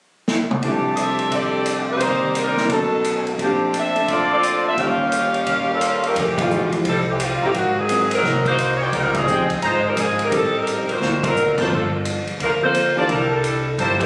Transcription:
0.28 snare
0.51 mid tom
0.62 grand piano F2 C3 G3 A3 D4 E4, saxophone section E3 A3 C4 G4, trumpet section F4 G4 D5 E5 A5, kick, ride
0.94 saxophone section D#5, hi-hat pedal, ride
0.98 saxophone section C4 G4 A4 E5
1.19 ride
1.31 saxophone section C4 G4 A4 D5, trumpet section E5 G5 A5, kick, ride
1.66 hi-hat pedal, ride
1.91 saxophone section A#3 D#4 G4 C5
1.96 grand piano C3 G3
2.00 grand piano A#3 D5, trumpet section C5 D5 A#5, kick, ride
2.06 grand piano D#3
2.35 saxophone section G3 D4 D#4 A#4, hi-hat pedal, ride
2.57 snare
2.67 grand piano B2 F#3 A3 C#4, trumpet section D#4 B4 C#5 A5, kick, ride
2.72 saxophone section F#3 C#4 D#4 A4, grand piano D#4
3.04 hi-hat pedal, ride
3.27 ride
3.34 grand piano A#2 F3
3.39 grand piano A3 C4, saxophone section C4 D4 G4, trumpet section D4 F4 C5 A5, kick, ride
3.43 saxophone section F3, grand piano D4
3.74 saxophone section D4 A4 C5 E5, hi-hat pedal, ride
3.95 grand piano A3 D4 E5, ride
4.08 saxophone section C4 F4 A4 D5, trumpet section C5 D5 C6, kick, ride
4.32 saxophone section C4 F4 A4 D5
4.43 hi-hat pedal, ride
4.68 saxophone section C4 F4 A4 E5
4.75 grand piano D#2 D#3 G3 C#4, saxophone section C#4 A#4, trumpet section F4 C#5 D#5 G5, kick, ride
4.79 grand piano F4, saxophone section G4 F5
5.12 hi-hat pedal, ride
5.34 trumpet section D#5 F5 G5, ride
5.46 kick, ride
5.64 grand piano G4, trumpet section A#5
5.72 saxophone section G3 C#4 F4 A4, grand piano A#4
5.81 grand piano C5, trumpet section C6, hi-hat pedal, ride
5.90 grand piano C#5
5.98 grand piano D#5, trumpet section C#6
6.03 saxophone section G3 C#4 F4 A#4, grand piano F5, ride
6.15 upright bass F1, saxophone section C4 G4, kick, ride
6.20 saxophone section E3 A3
6.38 saxophone section G3 A3 C4 F4, kick, ride
6.50 grand piano E3 G#3 D#4 F#4, hi-hat pedal
6.72 grand piano F3 A3 E4 G4, ride
6.85 upright bass C2, saxophone section G3 A4, kick, ride
6.89 saxophone section C4 E4
7.09 saxophone section E3 A3 C4 G4
7.20 saxophone section G3 A3 C4 F4, hi-hat pedal, ride
7.41 upright bass A1, saxophone section E3 A3 C4 G4, trumpet section F#4 C5 F5 A#5
7.54 upright bass G#1, saxophone section D#3 A#3 C4 F#4, kick, ride
7.78 saxophone section F#3 C4 D#4 G#4
7.89 grand piano F#3 C4 F4 A#4, hi-hat pedal, ride
8.11 saxophone section F#3 C4 D#4 A#4, ride
8.23 upright bass C2, kick, snare
8.45 saxophone section A#3 D#4 F#4 C5, kick, ride
8.58 hi-hat pedal, ride
8.75 saxophone section C#5
8.81 saxophone section A#3 D#4 F#4 D5, trumpet section F4 C5 D#5 G5
8.91 upright bass C#2, saxophone section G3 C4 D#4 A4 A#4, kick, ride
9.14 saxophone section F3 C4 D#4 G#4, kick, ride
9.28 grand piano F3 C4 D#4 G4, trumpet section F4 C5 D#5 G5, hi-hat pedal
9.38 upright bass D#2
9.50 upright bass D2, ride
9.62 upright bass G#1, saxophone section G#3 D#4 F4 C5, trumpet section F4 C5 D#5 A#5, kick, ride
9.87 saxophone section G3 C4 D#4 A#4
9.96 upright bass G#1, saxophone section F3 C4 D#4 G#4, hi-hat pedal, ride
10.19 saxophone section G3, ride
10.23 saxophone section C4 D#4 A#4
10.31 upright bass A1, grand piano G3 C4 D#4 G4, saxophone section G3 C4 D#4 A4, kick, ride
10.57 saxophone section G3 C4 D#4 A#4
10.67 hi-hat pedal, ride
10.88 saxophone section A#3 F4 F#4 C5, muted upright bass stroke, ride
11.00 upright bass D2, snare
11.23 saxophone section F#3 C4 F4 A#4, kick, ride
11.36 hi-hat pedal
11.57 grand piano F3 A#3 C4 A4, saxophone section A#3 F4 F#4 C5, trumpet section F4 A#4 C5 A5, kick, crash
11.70 upright bass G1, saxophone section F3 A#3 D4 A4, kick
12.05 hi-hat pedal, ride
12.27 muted upright bass stroke, ride
12.40 upright bass D2, saxophone section F3 A3 D4 A#4, kick, ride
12.62 grand piano F3 A#3 C4 A4, saxophone section A#3 F4 A4 C5
12.74 hi-hat pedal, ride
12.96 grand piano E3 A#3 D4 G4, saxophone section A#3 F4 A4 D5, trumpet section E4 A#4 D5 A5
13.09 upright bass C2, saxophone section G3 D4 E4 A#4, kick, ride
13.32 saxophone section G3 D4 E4 A4
13.44 hi-hat pedal, ride
13.78 upright bass G1, saxophone section A#3 E4 G4 C5, trumpet section E4 A#4 D5 A5, kick, ride
14.00 grand piano E3 A#3 D4 A4, saxophone section E3 A#3 D4 G4, kick, ride

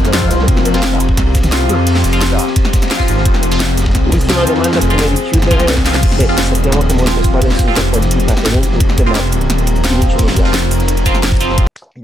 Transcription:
Already playing: detuned saw bass F2, synth drone F3 C4 A#4
0.05 snare, closed hi-hat, ride, shaker
0.13 synth stab F3 C4 F4, snare, closed hi-hat, ride
0.22 kick
0.30 detuned saw bass C2, snare, closed hi-hat, ride, shaker
0.40 snare
0.48 detuned saw bass F1, synth drone G4, kick, closed hi-hat, ride
0.57 snare
0.65 detuned saw bass F1, closed hi-hat, ride, shaker
0.74 synth stab F3 C4 F4, closed hi-hat
0.83 snare, closed hi-hat
1.00 detuned saw bass F1, closed hi-hat, ride, shaker
1.09 kick
1.17 detuned saw bass C2, kick, snare, closed hi-hat, ride
1.35 kick, snare, closed hi-hat, ride, shaker
1.43 snare, closed hi-hat, ride, shaker
1.52 synth stab F3 C4 F4, snare, closed hi-hat, ride
1.62 snare
1.69 detuned saw bass F2, snare, closed hi-hat, ride, shaker
1.78 ride
1.87 closed hi-hat, open hi-hat
1.95 snare
2.04 detuned saw bass F1, snare, closed hi-hat, ride, shaker
2.13 synth stab F3 C4 F4, closed hi-hat
2.21 snare, closed hi-hat, ride
2.39 open hi-hat, ride, shaker
2.47 snare
2.56 kick, closed hi-hat, ride
2.65 snare
2.73 kick, snare, closed hi-hat, ride, shaker
2.82 snare, closed hi-hat, ride, shaker
2.87 snare, ride
2.91 synth stab F3 C4 F4, snare, closed hi-hat
2.99 kick
3.08 detuned saw bass G#1, snare, closed hi-hat, ride, shaker
3.17 snare
3.25 detuned saw bass F1, synth drone G#4, kick, closed hi-hat, ride
3.34 snare
3.43 detuned saw bass F1, closed hi-hat, ride, shaker
3.51 synth stab F3 C4 F4, closed hi-hat
3.60 snare, closed hi-hat, ride
3.77 detuned saw bass F1, snare, closed hi-hat, ride, shaker
3.82 snare, ride
3.86 kick, snare, ride
3.90 snare, ride
3.95 detuned saw bass C2, kick, snare, closed hi-hat, ride
4.12 kick, snare, closed hi-hat, ride, shaker
4.21 closed hi-hat, shaker
4.29 synth stab F3 C4 F4, snare, closed hi-hat, ride
4.38 snare, ride
4.47 detuned saw bass F2, closed hi-hat, shaker
4.55 snare, ride
4.64 snare, closed hi-hat, ride
4.73 snare
4.81 detuned saw bass F1, snare, closed hi-hat, ride, shaker
4.90 synth stab F3 C4 F4, closed hi-hat
4.98 snare, closed hi-hat, ride
5.08 shaker
5.16 open hi-hat, shaker
5.33 detuned saw bass G1, kick, snare, closed hi-hat, ride
5.37 snare, ride
5.42 snare, closed hi-hat, ride
5.47 snare, closed hi-hat, ride, shaker
5.51 detuned saw bass C2, synth stab F3 C4 F4, kick, snare, ride
5.60 snare, closed hi-hat, ride, shaker
5.68 snare, closed hi-hat, ride
5.77 kick, snare, ride
5.86 synth stab F3 C4 F4, snare, closed hi-hat, ride, shaker
5.94 snare, ride
6.03 detuned saw bass F1, synth drone F3 C4 G4, kick, closed hi-hat, crash, ride
6.12 snare
6.20 detuned saw bass F1, kick, closed hi-hat, ride, shaker
6.29 synth stab F3 C4 F4
6.38 snare, closed hi-hat, ride
6.55 closed hi-hat, ride, shaker
6.64 closed hi-hat
6.72 detuned saw bass D#1, snare, closed hi-hat, ride
6.81 closed hi-hat
6.89 snare, closed hi-hat, ride, shaker
6.97 snare, ride, shaker
7.06 synth stab F3 C4 F4, snare, closed hi-hat, ride
7.15 snare
7.24 kick, snare, closed hi-hat, ride, shaker
7.33 ride
7.42 kick, closed hi-hat, open hi-hat
7.50 snare
7.59 kick, snare, closed hi-hat, ride, shaker
7.68 synth stab F3 C4 F4
7.76 detuned saw bass F1, snare, closed hi-hat, ride
7.93 open hi-hat, ride, shaker
8.02 snare, closed hi-hat
8.11 closed hi-hat, ride
8.20 closed hi-hat
8.28 kick, snare, closed hi-hat, ride, shaker
8.37 snare, ride, shaker
8.41 snare, ride
8.45 detuned saw bass G#1, snare, closed hi-hat, ride
8.54 kick
8.63 snare, closed hi-hat, ride, shaker
8.72 snare
8.80 detuned saw bass F1, synth drone A#4, kick, closed hi-hat, ride
8.89 snare
8.98 detuned saw bass F1, kick, closed hi-hat, ride, shaker
9.06 synth stab F3 C4 F4
9.15 snare, closed hi-hat, ride
9.32 closed hi-hat, ride, shaker
9.41 closed hi-hat
9.50 detuned saw bass D#1, snare, closed hi-hat, ride
9.58 closed hi-hat
9.67 closed hi-hat, ride, shaker
9.76 ride, shaker
9.84 synth stab F3 C4 F4, snare, closed hi-hat, ride
9.93 snare
10.01 kick, snare, closed hi-hat, ride, shaker
10.11 ride
10.18 kick, closed hi-hat, open hi-hat
10.28 snare
10.36 detuned saw bass F1, kick, snare, closed hi-hat, ride, shaker
10.45 synth stab F3 C4 F4
10.54 snare, closed hi-hat, ride
10.71 open hi-hat, ride, shaker
10.80 snare, closed hi-hat
10.88 closed hi-hat, ride
10.97 closed hi-hat
11.06 synth stab F3 C4 F4, kick, snare, closed hi-hat, ride, shaker
11.14 snare, ride, shaker
11.23 snare, closed hi-hat, ride
11.32 kick
11.40 synth stab F3 C4 F4, snare, closed hi-hat, ride, shaker
11.49 snare
11.58 detuned saw bass F1, synth drone G4, kick, closed hi-hat, ride

